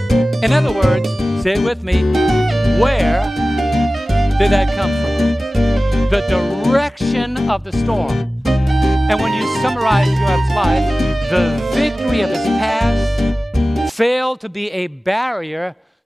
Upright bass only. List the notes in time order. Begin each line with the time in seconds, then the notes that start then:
0.10 A#2
0.46 C3
0.68 muted upright bass stroke
0.83 A2
1.19 G2
1.41 muted upright bass stroke
1.55 D#2
1.91 D2
2.28 A1
2.63 G1
3.37 D2
4.09 G1
4.81 D2
5.55 G1
6.28 D2
7.01 G1
7.73 A1
8.09 A#1
8.45 C2
9.17 G1
9.90 C2
10.64 G1
11.36 G1
12.08 D2
12.81 G1
13.54 D2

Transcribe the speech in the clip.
In other words, say it with me, where did that come from? The direction of the storm. And when you summarize Joab's life, the victory of his past failed to be a barrier